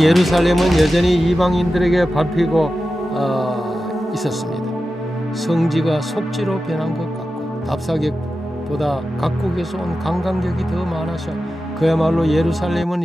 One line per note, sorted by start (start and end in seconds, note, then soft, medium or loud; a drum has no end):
0.00 0.26 F#2 loud
0.00 0.96 F#3 medium
0.00 0.95 C#4 medium
0.00 0.96 F4 medium
0.17 snare loud
0.17 clap medium
0.17 closed hi-hat medium
0.28 0.67 G#1 medium
0.37 cross-stick medium
0.37 closed hi-hat medium
0.58 snare medium
0.58 closed hi-hat medium
0.69 0.77 C#2 loud
0.69 snare medium
0.79 0.88 F#1 loud
0.79 kick medium
0.79 open hi-hat loud
0.85 snare loud
0.90 closed hi-hat soft
0.99 4.27 G#3 medium
0.99 7.57 A3 medium
0.99 4.27 F#4 medium
0.99 impact medium
4.30 7.58 B2 medium
4.30 7.58 D4 medium
7.61 12.83 E2 medium
7.61 10.89 B2 medium
7.61 12.83 G#3 medium
10.92 12.83 C#3 medium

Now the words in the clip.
예루살렘은 여전히 이방인들에게 밟히고 어, 있었습니다. 성지가 속지로 변한 것 같고 답사객보다 각국에서 온 관광객이 더 많아서 그야말로 예루살렘은